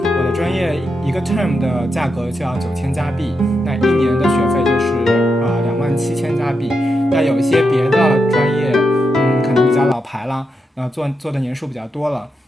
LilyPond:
<<
  \new Staff \with { instrumentName = "Harp" } { \time 6/8 \key f \minor \tempo 4. = 48 aes'2 r4 | r4. g'8 f'8 aes'8 | bes'2 r4 | g'8 a'8 b'8 g'8 e'8 ges'8 | }
  \new Staff \with { instrumentName = "Nylon-string guitar" } { \time 6/8 \key f \minor f,8 c8 f8 aes4. | f,8 c8 aes8 c'8 aes8 c'8 | bes,8 f8 des'8 f'8 <des' f''>8 <f' des''>8 | b,8 g8 b8 d'8 b8 d'8 | }
>>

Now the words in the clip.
我的专业一个 term 的价格就要九千加币，那一年的学费就是啊两万七千加币。那有一些别的专业，嗯，可能比较老牌了，呃，做做的年数比较多了。